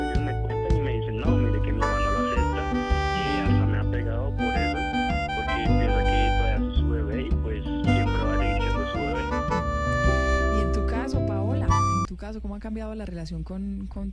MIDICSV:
0, 0, Header, 1, 5, 480
1, 0, Start_track
1, 0, Key_signature, 1, "major"
1, 0, Tempo, 549954
1, 1093, Time_signature, 4, 2, 24, 8
1, 10518, End_track
2, 0, Start_track
2, 0, Title_t, "Harmonica"
2, 0, Program_c, 0, 22
2, 0, Note_on_c, 0, 78, 90
2, 576, Note_off_c, 0, 78, 0
2, 1586, Note_on_c, 0, 69, 73
2, 1586, Note_on_c, 0, 71, 73
2, 1586, Note_on_c, 0, 74, 105
2, 1659, Note_off_c, 0, 69, 0
2, 1663, Note_off_c, 0, 71, 0
2, 2047, Note_off_c, 0, 74, 0
2, 2063, Note_on_c, 0, 70, 74
2, 2217, Note_on_c, 0, 67, 82
2, 2230, Note_off_c, 0, 70, 0
2, 2372, Note_off_c, 0, 67, 0
2, 2388, Note_on_c, 0, 67, 90
2, 3314, Note_off_c, 0, 67, 0
2, 3831, Note_on_c, 0, 79, 83
2, 3984, Note_on_c, 0, 77, 93
2, 3997, Note_off_c, 0, 79, 0
2, 4135, Note_off_c, 0, 77, 0
2, 4139, Note_on_c, 0, 79, 75
2, 4293, Note_off_c, 0, 79, 0
2, 4304, Note_on_c, 0, 79, 90
2, 4452, Note_on_c, 0, 77, 96
2, 4465, Note_off_c, 0, 79, 0
2, 4606, Note_off_c, 0, 77, 0
2, 4611, Note_on_c, 0, 79, 80
2, 4768, Note_off_c, 0, 79, 0
2, 4779, Note_on_c, 0, 72, 54
2, 4779, Note_on_c, 0, 76, 54
2, 4779, Note_on_c, 0, 79, 78
2, 4838, Note_off_c, 0, 76, 0
2, 4855, Note_off_c, 0, 72, 0
2, 4938, Note_on_c, 0, 77, 73
2, 4951, Note_off_c, 0, 79, 0
2, 5092, Note_off_c, 0, 77, 0
2, 5123, Note_on_c, 0, 79, 75
2, 5264, Note_off_c, 0, 79, 0
2, 5269, Note_on_c, 0, 79, 99
2, 5727, Note_off_c, 0, 79, 0
2, 6866, Note_on_c, 0, 77, 98
2, 7014, Note_off_c, 0, 77, 0
2, 7030, Note_on_c, 0, 70, 79
2, 7188, Note_on_c, 0, 74, 87
2, 7201, Note_off_c, 0, 70, 0
2, 7335, Note_on_c, 0, 77, 100
2, 7348, Note_off_c, 0, 74, 0
2, 7488, Note_off_c, 0, 77, 0
2, 7497, Note_on_c, 0, 70, 85
2, 7647, Note_on_c, 0, 74, 77
2, 7661, Note_off_c, 0, 70, 0
2, 7816, Note_on_c, 0, 77, 82
2, 7829, Note_off_c, 0, 74, 0
2, 7968, Note_off_c, 0, 77, 0
2, 7974, Note_on_c, 0, 70, 81
2, 8119, Note_off_c, 0, 70, 0
2, 8124, Note_on_c, 0, 69, 52
2, 8124, Note_on_c, 0, 71, 52
2, 8124, Note_on_c, 0, 74, 74
2, 8179, Note_off_c, 0, 71, 0
2, 8192, Note_off_c, 0, 69, 0
2, 8282, Note_off_c, 0, 74, 0
2, 8295, Note_on_c, 0, 69, 81
2, 8295, Note_on_c, 0, 71, 81
2, 8295, Note_on_c, 0, 74, 116
2, 8356, Note_off_c, 0, 71, 0
2, 8365, Note_off_c, 0, 69, 0
2, 9697, Note_off_c, 0, 74, 0
2, 10220, Note_on_c, 0, 81, 82
2, 10220, Note_on_c, 0, 83, 82
2, 10220, Note_on_c, 0, 86, 117
2, 10275, Note_off_c, 0, 83, 0
2, 10281, Note_off_c, 0, 81, 0
2, 10518, Note_off_c, 0, 86, 0
2, 10518, End_track
3, 0, Start_track
3, 0, Title_t, "Steel-string acoustic guitar"
3, 0, Program_c, 1, 25
3, 0, Note_on_c, 1, 50, 73
3, 0, Note_on_c, 1, 62, 60
3, 0, Note_on_c, 1, 66, 61
3, 0, Note_on_c, 1, 69, 59
3, 93, Note_off_c, 1, 50, 0
3, 130, Note_on_c, 1, 50, 64
3, 424, Note_off_c, 1, 69, 0
3, 435, Note_on_c, 1, 69, 61
3, 576, Note_off_c, 1, 50, 0
3, 610, Note_on_c, 1, 50, 65
3, 1057, Note_off_c, 1, 50, 0
3, 1073, Note_off_c, 1, 69, 0
3, 1075, Note_off_c, 1, 66, 0
3, 1079, Note_off_c, 1, 62, 0
3, 1096, Note_on_c, 1, 43, 73
3, 1102, Note_on_c, 1, 59, 62
3, 1109, Note_on_c, 1, 62, 64
3, 1110, Note_on_c, 1, 71, 68
3, 1403, Note_off_c, 1, 62, 0
3, 1407, Note_on_c, 1, 62, 54
3, 1540, Note_off_c, 1, 43, 0
3, 1583, Note_on_c, 1, 43, 73
3, 1887, Note_off_c, 1, 59, 0
3, 1890, Note_on_c, 1, 59, 58
3, 2024, Note_off_c, 1, 43, 0
3, 2059, Note_on_c, 1, 43, 64
3, 2062, Note_off_c, 1, 62, 0
3, 2065, Note_on_c, 1, 62, 57
3, 2359, Note_off_c, 1, 59, 0
3, 2363, Note_on_c, 1, 59, 56
3, 2502, Note_off_c, 1, 43, 0
3, 2534, Note_on_c, 1, 43, 69
3, 2842, Note_off_c, 1, 62, 0
3, 2846, Note_on_c, 1, 62, 59
3, 2980, Note_off_c, 1, 43, 0
3, 3023, Note_on_c, 1, 43, 76
3, 3029, Note_off_c, 1, 59, 0
3, 3032, Note_on_c, 1, 59, 61
3, 3034, Note_off_c, 1, 62, 0
3, 3037, Note_on_c, 1, 62, 65
3, 3330, Note_off_c, 1, 62, 0
3, 3334, Note_on_c, 1, 62, 54
3, 3464, Note_off_c, 1, 43, 0
3, 3505, Note_on_c, 1, 43, 75
3, 3823, Note_off_c, 1, 59, 0
3, 3827, Note_on_c, 1, 59, 60
3, 3945, Note_off_c, 1, 43, 0
3, 3989, Note_on_c, 1, 43, 69
3, 3990, Note_off_c, 1, 62, 0
3, 3993, Note_on_c, 1, 62, 52
3, 4165, Note_off_c, 1, 71, 0
3, 4297, Note_off_c, 1, 59, 0
3, 4300, Note_on_c, 1, 59, 56
3, 4427, Note_off_c, 1, 43, 0
3, 4478, Note_on_c, 1, 43, 65
3, 4779, Note_off_c, 1, 62, 0
3, 4782, Note_on_c, 1, 62, 58
3, 4910, Note_off_c, 1, 43, 0
3, 4950, Note_on_c, 1, 43, 68
3, 4952, Note_off_c, 1, 59, 0
3, 4956, Note_on_c, 1, 59, 59
3, 4960, Note_off_c, 1, 62, 0
3, 4963, Note_on_c, 1, 62, 64
3, 4969, Note_on_c, 1, 71, 66
3, 5244, Note_off_c, 1, 62, 0
3, 5248, Note_on_c, 1, 62, 57
3, 5387, Note_off_c, 1, 43, 0
3, 5424, Note_on_c, 1, 43, 77
3, 5727, Note_off_c, 1, 59, 0
3, 5730, Note_on_c, 1, 59, 64
3, 5863, Note_off_c, 1, 43, 0
3, 5909, Note_on_c, 1, 43, 62
3, 5912, Note_off_c, 1, 62, 0
3, 5915, Note_on_c, 1, 62, 55
3, 6202, Note_off_c, 1, 59, 0
3, 6214, Note_on_c, 1, 59, 61
3, 6345, Note_off_c, 1, 43, 0
3, 6388, Note_on_c, 1, 43, 68
3, 6671, Note_off_c, 1, 62, 0
3, 6681, Note_on_c, 1, 62, 62
3, 6824, Note_off_c, 1, 43, 0
3, 6840, Note_off_c, 1, 59, 0
3, 6848, Note_off_c, 1, 71, 0
3, 6856, Note_off_c, 1, 62, 0
3, 6862, Note_on_c, 1, 43, 73
3, 6867, Note_on_c, 1, 59, 67
3, 6875, Note_on_c, 1, 62, 64
3, 6882, Note_on_c, 1, 71, 65
3, 7162, Note_off_c, 1, 62, 0
3, 7172, Note_on_c, 1, 62, 60
3, 7301, Note_off_c, 1, 43, 0
3, 7345, Note_on_c, 1, 43, 68
3, 7630, Note_off_c, 1, 59, 0
3, 7641, Note_on_c, 1, 59, 61
3, 7782, Note_off_c, 1, 43, 0
3, 7820, Note_off_c, 1, 62, 0
3, 7820, Note_on_c, 1, 43, 66
3, 7829, Note_on_c, 1, 62, 60
3, 8116, Note_off_c, 1, 59, 0
3, 8125, Note_on_c, 1, 59, 62
3, 8259, Note_off_c, 1, 43, 0
3, 8294, Note_on_c, 1, 45, 54
3, 8593, Note_off_c, 1, 45, 0
3, 8597, Note_on_c, 1, 47, 56
3, 8755, Note_off_c, 1, 59, 0
3, 8763, Note_off_c, 1, 71, 0
3, 8772, Note_off_c, 1, 47, 0
3, 8773, Note_on_c, 1, 48, 79
3, 8779, Note_off_c, 1, 62, 0
3, 8779, Note_on_c, 1, 60, 61
3, 8782, Note_on_c, 1, 64, 58
3, 8793, Note_on_c, 1, 67, 69
3, 9073, Note_off_c, 1, 64, 0
3, 9076, Note_on_c, 1, 64, 61
3, 9215, Note_off_c, 1, 48, 0
3, 9246, Note_on_c, 1, 48, 64
3, 9555, Note_off_c, 1, 60, 0
3, 9558, Note_on_c, 1, 60, 64
3, 9692, Note_off_c, 1, 48, 0
3, 9726, Note_on_c, 1, 48, 66
3, 9731, Note_off_c, 1, 64, 0
3, 9734, Note_on_c, 1, 64, 55
3, 10027, Note_off_c, 1, 60, 0
3, 10037, Note_on_c, 1, 60, 59
3, 10172, Note_off_c, 1, 48, 0
3, 10212, Note_on_c, 1, 48, 68
3, 10513, Note_off_c, 1, 64, 0
3, 10518, Note_off_c, 1, 48, 0
3, 10518, Note_off_c, 1, 60, 0
3, 10518, Note_off_c, 1, 67, 0
3, 10518, End_track
4, 0, Start_track
4, 0, Title_t, "Upright bass"
4, 0, Program_c, 2, 32
4, 131, Note_on_c, 2, 33, 81
4, 524, Note_off_c, 2, 33, 0
4, 610, Note_on_c, 2, 33, 90
4, 1004, Note_off_c, 2, 33, 0
4, 1088, Note_on_c, 2, 31, 96
4, 1875, Note_off_c, 2, 31, 0
4, 2063, Note_on_c, 2, 38, 82
4, 2452, Note_off_c, 2, 38, 0
4, 2533, Note_on_c, 2, 38, 96
4, 2926, Note_off_c, 2, 38, 0
4, 3016, Note_on_c, 2, 31, 102
4, 3799, Note_off_c, 2, 31, 0
4, 3975, Note_on_c, 2, 38, 87
4, 4367, Note_off_c, 2, 38, 0
4, 4451, Note_on_c, 2, 38, 101
4, 4844, Note_off_c, 2, 38, 0
4, 4935, Note_on_c, 2, 31, 103
4, 5717, Note_off_c, 2, 31, 0
4, 5896, Note_on_c, 2, 38, 80
4, 6286, Note_off_c, 2, 38, 0
4, 6378, Note_on_c, 2, 38, 95
4, 6767, Note_off_c, 2, 38, 0
4, 6842, Note_on_c, 2, 31, 105
4, 7628, Note_off_c, 2, 31, 0
4, 7807, Note_on_c, 2, 38, 90
4, 8199, Note_off_c, 2, 38, 0
4, 8274, Note_on_c, 2, 38, 94
4, 8672, Note_off_c, 2, 38, 0
4, 8761, Note_on_c, 2, 36, 97
4, 9547, Note_off_c, 2, 36, 0
4, 9719, Note_on_c, 2, 43, 88
4, 10115, Note_off_c, 2, 43, 0
4, 10194, Note_on_c, 2, 43, 90
4, 10518, Note_off_c, 2, 43, 0
4, 10518, End_track
5, 0, Start_track
5, 0, Title_t, "Drums"
5, 131, Note_on_c, 9, 36, 64
5, 219, Note_off_c, 9, 36, 0
5, 614, Note_on_c, 9, 36, 65
5, 701, Note_off_c, 9, 36, 0
5, 10518, End_track
0, 0, End_of_file